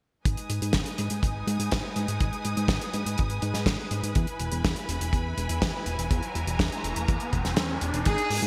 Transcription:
0.25 0.36 G#1 medium
0.25 4.12 G#3 medium
0.25 4.12 D#4 medium
0.25 8.02 B4 medium
0.25 4.12 G#5 medium
0.25 4.12 D#6 medium
0.25 kick loud
0.25 closed hi-hat medium
0.37 closed hi-hat medium
0.50 0.60 G#2 medium
0.50 closed hi-hat medium
0.62 0.73 G#2 loud
0.62 closed hi-hat medium
0.73 0.85 G#1 loud
0.73 kick loud
0.73 snare loud
0.73 closed hi-hat medium
0.86 closed hi-hat medium
0.98 1.09 G#2 loud
0.98 closed hi-hat medium
1.10 1.21 G#2 medium
1.10 closed hi-hat medium
1.23 1.44 G#1 medium
1.23 kick loud
1.23 closed hi-hat medium
1.47 1.58 G#2 loud
1.47 closed hi-hat medium
1.59 1.70 G#2 loud
1.59 closed hi-hat medium
1.72 1.83 G#1 medium
1.72 kick loud
1.72 snare loud
1.72 closed hi-hat medium
1.96 2.07 G#2 medium
1.96 closed hi-hat medium
2.08 2.19 G#2 medium
2.08 closed hi-hat medium
2.20 2.31 G#1 medium
2.20 kick loud
2.20 closed hi-hat medium
2.33 closed hi-hat soft
2.45 2.56 G#2 medium
2.45 closed hi-hat medium
2.57 2.68 G#2 loud
2.57 closed hi-hat medium
2.68 2.79 G#1 loud
2.68 kick loud
2.68 snare loud
2.68 closed hi-hat medium
2.81 closed hi-hat medium
2.93 3.04 G#2 loud
2.93 closed hi-hat medium
3.06 3.17 G#2 medium
3.06 closed hi-hat medium
3.18 3.40 G#1 medium
3.18 kick loud
3.18 closed hi-hat medium
3.30 closed hi-hat medium
3.42 3.53 G#2 loud
3.42 closed hi-hat medium
3.54 3.65 G#2 loud
3.54 snare soft
3.54 closed hi-hat medium
3.66 3.77 G#1 medium
3.66 kick loud
3.66 snare loud
3.66 closed hi-hat medium
3.91 4.02 G#2 medium
3.91 closed hi-hat medium
4.03 4.14 G#2 medium
4.03 closed hi-hat medium
4.15 4.26 E2 medium
4.15 8.02 E3 medium
4.15 8.02 E4 medium
4.15 8.02 G#5 medium
4.15 6.09 B5 medium
4.15 kick loud
4.15 closed hi-hat medium
4.15 riser medium
4.27 closed hi-hat soft
4.40 4.51 E1 medium
4.40 closed hi-hat medium
4.52 4.63 E1 loud
4.52 closed hi-hat medium
4.64 4.75 E2 loud
4.64 kick loud
4.64 snare loud
4.64 closed hi-hat medium
4.76 closed hi-hat medium
4.89 4.99 E1 loud
4.89 closed hi-hat medium
5.01 5.12 E1 medium
5.01 closed hi-hat medium
5.13 5.34 E2 medium
5.13 kick loud
5.13 closed hi-hat medium
5.37 5.48 E1 loud
5.37 closed hi-hat medium
5.49 5.60 E1 loud
5.49 closed hi-hat medium
5.62 5.73 E2 medium
5.62 kick loud
5.62 snare loud
5.62 closed hi-hat medium
5.86 5.97 E1 medium
5.86 closed hi-hat medium
5.98 6.09 E1 medium
5.98 closed hi-hat medium
6.11 6.21 E2 medium
6.11 8.04 A#5 medium
6.11 kick loud
6.11 closed hi-hat medium
6.23 closed hi-hat soft
6.35 6.46 E1 medium
6.35 closed hi-hat medium
6.47 6.58 E1 loud
6.47 closed hi-hat medium
6.59 6.70 E2 loud
6.59 kick loud
6.59 snare loud
6.59 closed hi-hat medium
6.72 closed hi-hat medium
6.84 6.95 E1 medium
6.84 closed hi-hat medium
6.96 7.07 E1 medium
6.96 closed hi-hat medium
7.08 7.19 E2 medium
7.08 kick loud
7.08 closed hi-hat medium
7.20 closed hi-hat medium
7.33 7.43 E1 loud
7.33 kick medium
7.33 closed hi-hat medium
7.45 7.56 E1 loud
7.45 snare soft
7.45 closed hi-hat medium
7.56 7.78 E2 medium
7.56 snare loud
7.56 closed hi-hat medium
7.81 7.92 E1 medium
7.81 closed hi-hat medium
7.94 8.04 E1 medium
7.94 closed hi-hat medium
8.05 8.17 G#1 loud
8.05 8.46 B3 medium
8.05 8.46 D#4 medium
8.05 8.46 G#4 medium
8.05 8.46 G#4 loud
8.05 kick loud
8.05 closed hi-hat medium
8.05 crash medium
8.18 closed hi-hat medium
8.30 8.41 G#2 medium
8.30 open hi-hat loud
8.42 8.46 G#2 loud
8.42 closed hi-hat medium

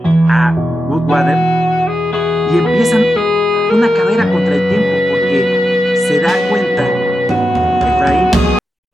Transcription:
0.00 1.09 B3 soft
0.00 0.16 C#4 soft
0.00 1.50 F#4 soft
0.04 4.15 E2 medium
0.04 4.19 E3 medium
0.57 2.60 B2 soft
1.08 3.12 E3 soft
1.08 2.12 B3 soft
1.08 1.89 F#4 medium
1.87 2.12 G#4 medium
2.13 5.22 B3 soft
2.13 4.30 E4 soft
2.13 5.64 F#4 soft
2.13 2.68 G#4 medium
2.64 4.15 B3 soft
2.64 3.18 B4 medium
3.16 4.16 G#3 soft
3.16 3.71 G#4 medium
3.70 4.20 A#4 medium
4.18 8.29 F#2 medium
4.18 8.33 F#2 medium
4.18 7.27 B4 medium
4.70 6.74 C#3 soft
5.21 7.25 F#3 soft
5.21 6.25 B3 soft
6.26 8.59 B3 soft
6.26 8.44 C#4 soft
6.26 8.34 F#4 soft
6.26 snare soft
6.77 8.29 C#4 soft
6.77 high tom medium
7.29 8.30 B3 soft
7.29 8.36 F#4 medium
7.29 mid tom medium
7.55 mid tom medium
7.81 floor tom medium
8.07 floor tom medium
8.32 8.59 B1 medium
8.32 8.59 B2 medium
8.32 8.59 B3 medium
8.32 8.59 G#4 medium
8.32 8.59 F#5 medium
8.32 8.59 G#5 medium
8.32 8.59 D#6 medium
8.32 kick loud
8.32 floor tom loud
8.32 crash medium

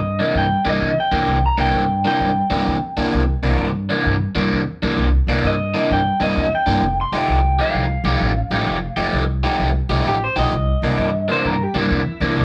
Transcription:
0.00 0.17 G2 medium
0.00 0.35 D#5 medium
0.19 0.45 C3 medium
0.19 0.45 E3 medium
0.19 0.45 A#3 medium
0.19 0.44 D4 medium
0.35 0.53 G2 medium
0.35 0.66 G5 medium
0.65 0.75 G2 medium
0.65 0.91 C3 medium
0.65 0.91 E3 medium
0.65 0.90 A#3 medium
0.65 0.90 D4 medium
0.65 0.97 D#5 medium
0.81 0.99 E2 medium
1.00 1.43 G5 medium
1.12 1.22 E2 medium
1.12 1.37 C3 medium
1.12 1.37 E3 medium
1.12 1.37 A#3 medium
1.12 1.37 D4 medium
1.27 1.46 C2 medium
1.46 1.59 A#5 medium
1.58 1.68 C2 medium
1.58 1.83 C3 medium
1.58 1.83 E3 medium
1.58 1.83 A#3 medium
1.58 1.83 D4 medium
1.58 2.04 G5 medium
1.73 2.02 G2 medium
2.05 2.30 C3 medium
2.05 2.30 E3 medium
2.05 2.30 A#3 medium
2.05 2.29 D4 medium
2.05 3.41 G5 medium
2.20 2.39 G2 medium
2.50 2.60 G2 medium
2.50 2.76 C3 medium
2.50 2.76 E3 medium
2.50 2.76 A#3 medium
2.50 2.75 D4 medium
2.67 2.85 E2 medium
2.97 3.07 E2 medium
2.97 3.23 C3 medium
2.97 3.23 E3 medium
2.97 3.22 A#3 medium
2.97 3.22 D4 medium
3.13 3.32 C2 medium
3.43 3.53 C2 medium
3.43 3.69 C3 medium
3.43 3.69 E3 medium
3.43 3.68 A#3 medium
3.43 3.68 D4 medium
3.59 3.87 G2 medium
3.89 4.15 C3 medium
3.89 4.15 E3 medium
3.89 4.15 A#3 medium
3.89 4.14 D4 medium
4.06 4.24 G2 medium
4.35 4.45 G2 medium
4.35 4.61 C3 medium
4.35 4.61 E3 medium
4.35 4.61 A#3 medium
4.35 4.60 D4 medium
4.52 4.71 E2 medium
4.82 4.92 E2 medium
4.82 5.08 C3 medium
4.82 5.08 E3 medium
4.82 5.08 A#3 medium
4.82 5.07 D4 medium
4.98 5.17 C2 medium
5.27 5.37 C2 medium
5.27 5.54 C3 medium
5.27 5.54 E3 medium
5.27 5.54 A#3 medium
5.27 5.53 D4 medium
5.43 5.72 G2 medium
5.43 5.90 D#5 medium
5.74 6.00 C3 medium
5.74 6.00 E3 medium
5.74 6.00 A#3 medium
5.74 5.99 D4 medium
5.91 6.09 G2 medium
5.91 6.21 G5 medium
6.20 6.30 G2 medium
6.20 6.46 C3 medium
6.20 6.46 E3 medium
6.20 6.46 A#3 medium
6.20 6.45 D4 medium
6.20 6.52 D#5 medium
6.36 6.55 E2 medium
6.55 6.98 G5 medium
6.66 6.77 G2 medium
6.66 6.83 C3 medium
6.66 6.83 E3 medium
6.66 6.83 A#3 medium
6.66 6.83 D4 medium
6.82 7.01 F1 medium
7.01 7.15 C6 medium
7.12 7.22 F1 medium
7.12 7.38 F3 medium
7.12 7.38 A3 medium
7.12 7.38 D#4 medium
7.12 7.38 G4 medium
7.16 7.60 G5 medium
7.28 7.57 C2 medium
7.59 7.85 F3 medium
7.59 7.84 A3 medium
7.59 7.84 D#4 medium
7.59 7.84 G4 medium
7.59 8.95 F5 medium
7.74 7.93 C2 medium
8.04 8.14 C2 medium
8.04 8.31 F3 medium
8.04 8.31 A3 medium
8.04 8.31 D#4 medium
8.04 8.30 G4 medium
8.21 8.39 A1 medium
8.50 8.61 A1 medium
8.50 8.77 F3 medium
8.50 8.77 A3 medium
8.50 8.77 D#4 medium
8.50 8.77 G4 medium
8.66 8.85 F1 medium
8.97 9.07 F1 medium
8.97 9.23 F3 medium
8.97 9.23 A3 medium
8.97 9.23 D#4 medium
8.97 9.22 G4 medium
9.13 9.42 C2 medium
9.44 9.69 F3 medium
9.44 9.69 A3 medium
9.44 9.69 D#4 medium
9.44 9.69 G4 medium
9.59 9.78 C2 medium
9.89 9.99 C2 medium
9.89 10.16 F3 medium
9.89 10.16 A3 medium
9.89 10.15 D#4 medium
9.89 10.15 G4 medium
10.06 10.24 A1 medium
10.06 10.22 G4 medium
10.24 10.38 C5 medium
10.36 10.46 B1 medium
10.36 10.53 F3 medium
10.36 10.53 A3 medium
10.36 10.53 D#4 medium
10.36 10.53 G4 medium
10.36 11.28 D#5 medium
10.52 10.71 C2 medium
10.82 10.92 C2 medium
10.82 11.09 C3 medium
10.82 11.08 E3 medium
10.82 11.08 A#3 medium
10.82 11.08 D4 medium
10.98 11.27 G2 medium
11.28 11.55 C3 medium
11.28 11.54 E3 medium
11.28 11.54 A#3 medium
11.28 11.54 D4 medium
11.28 11.46 C5 medium
11.44 11.63 G2 medium
11.44 11.63 A#4 medium
11.63 11.78 G4 medium
11.74 11.84 G2 medium
11.74 12.01 C3 medium
11.74 12.01 E3 medium
11.74 12.00 A#3 medium
11.74 12.00 D4 medium
11.74 12.44 E4 medium
11.90 12.09 E2 medium
12.20 12.31 E2 medium
12.20 12.44 C3 medium
12.20 12.44 E3 medium
12.20 12.44 A#3 medium
12.20 12.44 D4 medium
12.37 12.44 C2 medium

